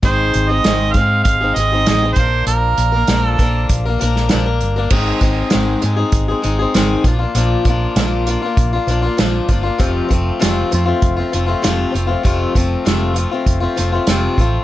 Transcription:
0.02 G#1 G#2 D#3 G#3 C4 D#4 G#4 C5, kick, closed hi-hat
0.34 G#1, closed hi-hat
0.49 G#3 C4 D#4 G#4 D#5
0.64 G#1 G#2 D#3 G#3 C4 D#4 G#4, snare, closed hi-hat
0.94 G#2 G#3 C4 F5, kick, closed hi-hat
0.98 D#4 G#4
1.24 G#1 F5, kick, closed hi-hat
1.41 G#3 C4 D#4 G#4
1.54 G#1 G#3 C4 D#4 D#5, closed hi-hat
1.59 G#4
1.72 G#3 C4 D#4 G#4
1.86 A1 G#2 D#3 G#3 C4 G#4, snare, closed hi-hat
1.90 D#4
2.03 G#3 C4 D#4 G#4
2.12 C5, closed hi-hat
2.17 A#1 A#2 F3 A#3 D4 A#4, kick
2.46 A#1 A#4, closed hi-hat
2.78 A#1, closed hi-hat
2.92 A#3 D4 A#4
3.07 A#1 A#2 F3 A#3 D4 A#4, snare, closed hi-hat
3.25 A4
3.38 A#1 F3 A#3 D4 A#4, kick, closed hi-hat
3.69 A#1, kick, closed hi-hat
3.86 A#3 D4 A#4
3.99 A#1 F3 A#3 D4 A#4, closed hi-hat
4.16 snare
4.29 A#2 F3 A#3 D4 A#4, snare, closed hi-hat
4.33 A#1
4.46 A#3 D4 A#4
4.61 G1, closed hi-hat
4.76 A#3 D4 A#4
4.90 G#1 G#2 D#3 G#3 C4 D#4 G#4, kick, crash
5.21 G#1 G#3 C4 D#4 G#4, kick, closed hi-hat
5.50 G#2 D#3 G#3 C4 D#4 G#4, snare, closed hi-hat
5.55 G#1
5.81 G#2 G#3 C4 D#4 G#4, closed hi-hat
5.96 G#3 C4 D#4 G#4
6.12 G#1, kick, closed hi-hat
6.28 G#3 C4 D#4 G#4
6.42 G#1 G#3 C4 D#4 G#4, closed hi-hat
6.59 G#3 C4 D#4 G#4
6.74 G#1 G#2 D#3 G#3 C4 D#4 G#4, snare, closed hi-hat
7.04 A#1 F3 A#3 D4 F4, kick, closed hi-hat
7.19 D4 F4
7.23 A#3
7.35 A#1 A#2 F3 A#3 D4 F4, closed hi-hat
7.65 A#1 F3 A#3 D4, kick, closed hi-hat
7.70 F4
7.96 A#1 A#2 F3 A#3 D4, snare, closed hi-hat
8.00 F4
8.26 F3 A#3 D4 F4, closed hi-hat
8.42 D4 F4
8.46 A#3
8.57 A#1, kick, closed hi-hat
8.73 A#3 D4 F4
8.87 A#1 F3 A#3 D4 F4, closed hi-hat
9.02 A#3 D4 F4
9.17 A#1 A#2 F3 A#3 D4 F4, snare, closed hi-hat
9.48 G1 F3 A#3 D4 F4, kick, closed hi-hat
9.63 A#3 D4 F4
9.78 F1 F2 C3 F3 A3 C4 F4, kick, closed hi-hat
10.09 F1 F3 A3 C4, kick, closed hi-hat
10.13 F4
10.39 F1 F2 C3 F3 A3 C4 F4, snare, closed hi-hat
10.71 F2 F3 A3 C4 F4, closed hi-hat
10.86 F3 A3 C4 F4
11.02 F1, kick, closed hi-hat
11.16 F3 A3 C4 F4
11.32 F1 F3 A3 C4 F4, closed hi-hat
11.46 A3 C4 F4
11.50 F3
11.62 F1 F2 C3 F3 A3 C4 F4, snare, closed hi-hat
11.92 F1 F3 A3 C4 F4, closed hi-hat
12.07 F3 A3 C4 F4
12.23 F1 F2 C3 F3 A3 C4 F4, kick, closed hi-hat
12.55 F1 F3 A3 C4 F4, kick, closed hi-hat
12.85 F1 F2 C3 F3 A3 C4 F4, snare, closed hi-hat
13.14 F3 A3 C4 F4, closed hi-hat
13.31 F3 A3 C4 F4
13.46 F1, kick, closed hi-hat
13.60 F3 A3 C4 F4
13.76 F1 F3 A3 C4 F4, closed hi-hat
13.92 F3 A3 C4 F4
14.07 F1 F2 C3 F3 A3 C4 F4, snare, closed hi-hat
14.37 A1 F3 A3 C4, kick, closed hi-hat
14.41 F4

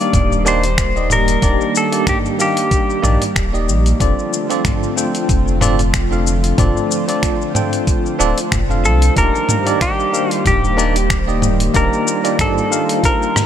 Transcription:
Already playing: D#3 G3 A#3 D4 D#4 G4 C5 D5 F5
0.00 shaker
0.13 D#1, kick, closed hi-hat, mid tom, shaker
0.32 shaker
0.45 A#3 D4 D#4 G4 C5 D5, shaker
0.63 closed hi-hat, shaker
0.78 finger snap, kick, closed hi-hat, shaker
0.95 A#3 D#4 G4 D5 D#5, shaker
1.10 A#4, mid tom, shaker
1.28 closed hi-hat, shaker
1.42 D#1 A#3 D4 D#4 G4 D5, kick, closed hi-hat, shaker
1.61 shaker
1.75 A4, shaker
1.92 A#3 D4 D#4 G4 D5, closed hi-hat, shaker
2.07 G4, finger snap, kick, closed hi-hat, mid tom, shaker
2.25 shaker
2.38 A#3 D4 D#4 G4 F5, shaker
2.57 closed hi-hat, shaker
2.71 kick, closed hi-hat, shaker
2.90 shaker
3.03 A#1 A#3 D4 D#4 G4 D5, mid tom, shaker
3.22 closed hi-hat, shaker
3.36 D#1, finger snap, kick, closed hi-hat, shaker
3.53 A#3 D#4 G4 D5 D#5, shaker
3.68 A#1, shaker
3.86 closed hi-hat, shaker
4.00 F1 D3 F3 A3 C4 D4 F4 A4 D5, kick, closed hi-hat, shaker
4.19 shaker
4.33 shaker
4.50 C4 D4 F4 A4 D5, closed hi-hat, shaker
4.65 finger snap, kick, closed hi-hat, mid tom, shaker
4.83 shaker
4.96 C4 D4 F4 A4 G5, shaker
5.15 closed hi-hat, shaker
5.29 F1, kick, closed hi-hat, shaker
5.48 shaker
5.61 C4 D4 F4 A4 D5, mid tom, shaker
5.79 closed hi-hat, shaker
5.94 finger snap, kick, closed hi-hat, shaker
6.11 C4 D4 F4 A4 F5, shaker
6.27 shaker
6.44 closed hi-hat, shaker
6.58 F1 C4 D4 F4 A4 C5 D5, kick, closed hi-hat, mid tom, shaker
6.77 shaker
6.91 shaker
7.08 C4 D4 F4 A4 D5, closed hi-hat, shaker
7.23 finger snap, kick, closed hi-hat, shaker
7.41 shaker
7.54 C4 D4 F4 A4 G5, mid tom, shaker
7.73 closed hi-hat, shaker
7.87 kick, closed hi-hat, shaker
8.06 shaker
8.19 D1 C4 D4 F4 A4 D5, shaker
8.38 closed hi-hat, shaker
8.52 F1, finger snap, kick, closed hi-hat, mid tom, shaker
8.69 C4 D4 F4 A4 F5, shaker
8.85 C2 A4, shaker
9.02 closed hi-hat, shaker
9.16 D#1 D#3 G3 A#3 D4 D#4 G4 A#4 D5, kick, closed hi-hat, shaker
9.35 shaker
9.49 mid tom, shaker
9.65 A#3 D4 D#4 G4 D5, closed hi-hat, shaker
9.81 G4, finger snap, kick, closed hi-hat, shaker
10.00 shaker
10.12 A#3 D4 D#4 G4 F5, shaker
10.31 F4, closed hi-hat, shaker
10.45 D#1 G4, kick, closed hi-hat, mid tom, shaker
10.64 shaker
10.77 A#3 D4 D#4 G4 D5, shaker
10.96 closed hi-hat, shaker
11.10 finger snap, kick, closed hi-hat, shaker
11.27 A#3 D#4 G4 D5 D#5, shaker
11.42 mid tom, shaker
11.60 closed hi-hat, shaker
11.74 D#1 A#3 D4 D#4 F4 G4 A#4 D5, kick, closed hi-hat, shaker
11.93 shaker
12.07 shaker
12.24 A#3 D4 D#4 G4 D5, closed hi-hat, shaker
12.39 A4, finger snap, kick, closed hi-hat, mid tom, shaker
12.58 shaker
12.70 A#3 D4 D#4 G4 F5, shaker
12.89 closed hi-hat, shaker
13.04 A#4, kick, closed hi-hat, shaker
13.22 shaker
13.36 cross-stick, mid tom, shaker

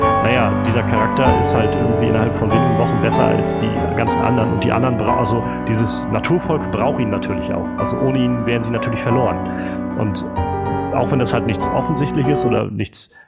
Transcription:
0.02 G1 C#5 G5 C#6
0.20 B3
0.36 G2
0.51 B3
0.65 G2
0.82 B3
0.95 G2 B4 B5
1.12 B3
1.25 F#1 A4 F#5 A5
1.43 D4
1.59 A3
1.74 D4
1.89 A3
2.05 D4
2.21 A3
2.36 D4
2.50 E1 E2 C#5 G5 C#6
2.67 G4
2.82 C#4
2.97 G4
3.12 G3 A4 E5 A5
3.29 G4
3.44 C#4
3.60 G4
3.75 F2 G#4 F5 G#5
3.93 C#4
4.07 B3 A#4 G5 A#5
4.23 C#4
4.41 F#2
4.58 E4
4.75 C#4
4.92 E4
5.07 B1 B4 F#5 B5
5.25 D4
5.42 B3
5.60 D4
5.77 B3
5.93 D4
6.10 B3
6.26 D4
6.44 F#2
6.60 D4
6.78 B3
6.95 D4
7.12 B3
7.29 D4
7.47 B3
7.64 D4
7.78 B1 D5 B5 D6
7.98 D4
8.13 B3
8.30 D4
8.46 B3
8.62 D4
8.77 B3 C#5 C#6
8.94 D4
9.09 F#2 B4 F#5 B5
9.26 D4
9.41 B3
9.58 D4
9.74 B3
9.90 D4
10.07 B3
10.22 D4
10.36 F#1 A#4 G5 A#5
10.53 G4
10.66 C#4 A#4 G5 A#5
10.83 G4
10.99 G3
11.14 G4
11.30 C#4
11.46 G4
11.60 B1 B4 F#5 B5
11.78 B3
11.94 F#3
12.09 B3
12.24 F#3 F#4 D5 F#5
12.42 B3

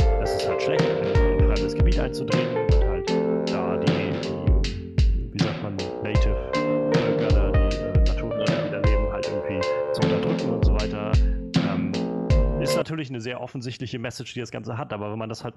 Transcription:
Already playing: D5 F5
0.00 C2 A4, closed hi-hat
0.25 G4
0.39 closed hi-hat
0.51 C5
0.77 A#4, snare, closed hi-hat
1.04 snare
1.15 D#2 D#3 A#3 D4 A#4, kick, closed hi-hat
1.39 kick
1.56 closed hi-hat
1.80 kick
1.92 closed hi-hat
2.30 C5, snare, closed hi-hat
2.56 A4
2.69 D2, kick, closed hi-hat
2.82 G4
3.07 D2 F3 A3 C4 A4, closed hi-hat
3.47 closed hi-hat
3.87 snare, closed hi-hat
4.12 snare
4.23 D#2, closed hi-hat
4.47 kick
4.64 closed hi-hat
4.98 kick, closed hi-hat
5.39 snare, closed hi-hat
5.78 B1, closed hi-hat
6.15 C2 C5, kick, closed hi-hat
6.53 D#3 A#3 D4 C5, closed hi-hat
6.92 A#4, snare, closed hi-hat
7.19 snare
7.30 D#2, kick, closed hi-hat
7.54 D#5, kick
7.71 closed hi-hat
7.95 kick
8.06 closed hi-hat
8.31 D5
8.47 snare, closed hi-hat
8.84 D2 C5, kick, closed hi-hat
9.23 D2, closed hi-hat
9.61 C5, closed hi-hat
10.00 F3 A3 C4 A4, snare, closed hi-hat
10.27 snare
10.39 D#2, closed hi-hat
10.63 kick
10.79 closed hi-hat
11.13 kick, closed hi-hat
11.54 F3 A3 C4, snare, closed hi-hat
11.93 B1, closed hi-hat
12.30 C2 D3 D#3 A#3 C5, kick, closed hi-hat
12.68 C5, closed hi-hat

